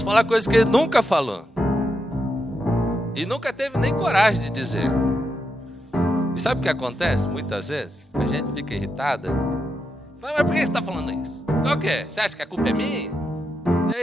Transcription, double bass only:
0.00 0.14 F1 medium
0.46 0.70 C2 medium
1.57 1.80 C2 medium
2.12 2.35 C2 medium
2.39 2.66 G#1 medium
2.67 2.90 A#1 loud
3.75 3.98 A#1 medium
4.30 4.53 A#1 medium
4.58 4.84 A#1 soft
4.84 5.07 C2 loud
5.94 6.17 F2 loud
6.48 6.71 C2 medium
7.04 7.27 G1 loud
8.15 8.38 D2 loud
8.71 8.95 G1 medium
9.27 9.50 C2 loud
10.38 10.61 F2 medium
10.93 11.16 C2 medium
11.48 11.71 D#2 loud
12.57 12.80 D#2 loud
13.11 13.34 D#2 medium
13.66 13.89 F2 loud

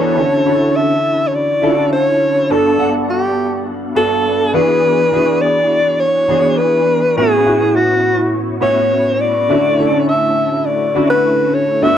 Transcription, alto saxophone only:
0.00 0.78 C#5 loud
0.76 1.29 E5 loud
1.28 1.36 C#5 medium
1.35 1.92 D5 loud
1.93 2.53 C#5 loud
2.51 2.93 A4 loud
3.10 3.66 G4 medium
3.97 4.56 A4 loud
4.55 5.43 B4 loud
5.41 6.01 D5 loud
6.00 6.59 C#5 loud
6.58 7.16 B4 loud
7.17 7.78 G#4 loud
7.76 8.36 F#4 medium
8.62 9.22 C#5 loud
9.21 10.08 D5 loud
10.09 10.68 E5 medium
10.66 11.10 D5 medium
11.10 11.56 B4 loud
11.54 11.85 C#5 loud
11.83 11.97 E5 loud

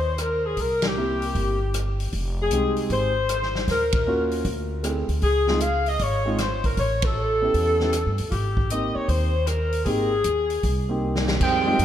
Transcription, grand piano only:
0.96 1.55 A#3 medium
0.96 1.56 C4 medium
0.96 1.56 E4 medium
0.96 1.56 G4 medium
2.52 3.11 G#3 medium
2.52 3.11 C4 medium
2.52 3.11 D#4 medium
2.52 3.12 G4 medium
4.07 4.45 A#3 medium
4.07 4.45 C#4 medium
4.07 4.46 F4 medium
4.07 4.46 F#4 medium
4.83 5.06 A3 medium
4.83 5.06 C4 soft
4.83 5.07 E4 soft
4.83 5.07 G#4 medium
5.47 5.59 G#3 medium
5.47 5.60 C4 medium
5.47 5.60 D#4 medium
5.47 5.60 F4 medium
6.25 6.37 G#3 medium
6.25 6.37 C4 medium
6.25 6.38 D#4 medium
6.25 6.38 F4 medium
7.42 7.78 B3 medium
7.42 7.78 C#4 soft
7.42 7.78 E4 soft
7.42 7.79 G4 medium
7.81 7.92 B3 medium
7.81 7.92 C#4 medium
7.81 7.93 E4 medium
7.81 7.93 G4 medium
8.71 9.30 A#3 soft
8.71 9.30 C4 soft
8.71 9.30 D#4 soft
8.71 9.31 G4 medium
9.86 10.09 A#3 medium
9.86 10.09 C4 medium
9.86 10.10 D#4 medium
9.86 10.10 G4 medium
10.89 11.38 A#3 medium
10.89 11.39 C4 medium
10.89 11.39 D#4 medium
10.89 11.40 G4 medium
11.67 11.78 G#3 medium
11.67 11.79 C4 medium
11.67 11.79 D#4 medium
11.67 11.79 F4 medium
11.67 11.79 G4 medium

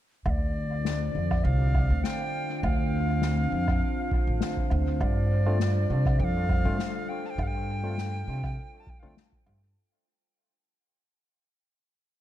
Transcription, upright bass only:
0.26 1.12 D2 medium
1.15 1.41 F2 medium
1.45 1.87 C2 medium
1.90 2.02 D2 medium
2.63 3.50 D2 medium
3.52 3.78 F2 medium
4.27 4.40 A1 medium
4.71 4.98 D2 medium
5.01 5.87 G2 medium
5.90 6.16 C3 medium
6.19 6.62 F2 medium
6.65 6.77 G2 medium
7.38 8.25 G2 medium
8.27 8.54 C3 medium
9.03 9.15 D2 medium
9.46 9.73 G2 medium

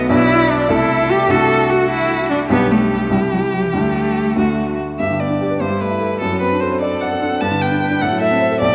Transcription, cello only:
0.00 0.11 B3 loud
0.11 0.52 E4 loud
0.51 0.70 D4 medium
0.70 1.12 E4 loud
1.11 1.32 G4 loud
1.30 1.71 A4 loud
1.70 1.90 F#4 medium
1.90 2.30 E4 loud
2.30 2.38 D4 medium
2.51 2.73 B3 loud
2.71 3.11 A3 medium
3.12 3.20 G3 medium
3.32 3.40 F#3 medium
3.53 3.67 F#3 medium
3.65 3.74 E3 medium
3.75 4.76 A3 medium
4.99 5.56 G4 medium
5.60 6.20 E4 soft
6.21 6.83 F#4 medium
6.81 7.40 A4 medium
7.41 8.03 B4 medium
8.01 8.61 A4 medium
8.61 8.74 G4 medium

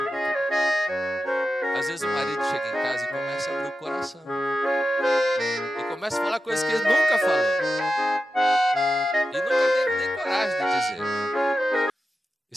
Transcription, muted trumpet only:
0.08 0.12 G#4 medium
0.08 0.34 G#4 medium
0.33 0.49 F4 medium
0.50 0.85 G#4 loud
0.87 1.22 F#4 medium
1.24 1.64 F#4 medium
1.63 1.91 C#4 medium
2.01 2.35 C#4 loud
2.37 2.77 F4 medium
2.75 3.11 F#4 medium
3.12 3.82 F4 medium
4.28 4.67 C#4 medium
4.65 5.01 F4 medium
5.02 5.36 F4 loud
5.38 5.60 D4 loud
5.60 5.95 D4 medium
6.50 6.84 D#4 loud
6.86 7.24 F#4 medium
7.24 7.62 F#4 loud
7.60 7.81 D#4 loud
7.80 8.18 C5 loud
8.36 8.71 C5 loud
8.74 9.09 G#4 medium
9.12 9.21 G#4 medium
9.33 9.48 F4 medium
9.49 9.89 F4 loud
9.87 10.15 C#4 medium
10.16 10.23 F#4 medium
10.24 10.65 F#4 medium
10.63 10.90 A#4 loud
11.00 11.36 C#4 loud
11.35 11.58 F4 medium
11.57 11.74 D#4 medium
11.74 11.83 D#4 medium
11.84 11.90 C4 medium

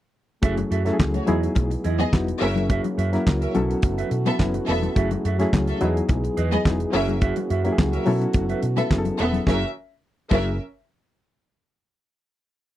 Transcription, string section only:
1.14 1.26 A3 medium
1.14 1.26 F#4 medium
1.14 1.26 C#5 medium
1.99 2.11 B3 medium
1.99 2.11 G#4 medium
1.99 2.11 D#5 loud
2.40 2.65 C#4 loud
2.40 2.65 A#4 medium
2.40 2.65 E5 loud
3.41 3.52 C#4 medium
3.41 3.52 A#4 medium
3.41 3.52 E5 medium
4.26 4.37 B3 medium
4.26 4.38 A4 medium
4.26 4.38 E5 loud
4.67 4.92 B3 loud
4.67 4.92 A4 medium
4.67 4.92 E5 loud
5.67 5.79 C#4 medium
5.67 5.78 A4 medium
5.67 5.79 E5 medium
6.51 6.63 B3 loud
6.51 6.63 G#4 medium
6.51 6.63 D#5 medium
6.93 7.17 C#4 medium
6.93 7.17 A#4 medium
6.93 7.17 E5 loud
7.92 8.04 C#4 medium
7.92 8.04 A#4 medium
7.92 8.04 E5 medium
8.76 8.88 B3 medium
8.76 8.88 A4 medium
8.76 8.88 E5 loud
9.19 9.43 B3 loud
9.19 9.43 A4 medium
9.19 9.43 E5 loud
9.47 9.63 C#4 medium
9.47 9.64 A#4 medium
9.47 9.63 E5 loud
10.31 10.57 C#4 medium
10.31 10.57 A#4 medium
10.31 10.57 E5 loud

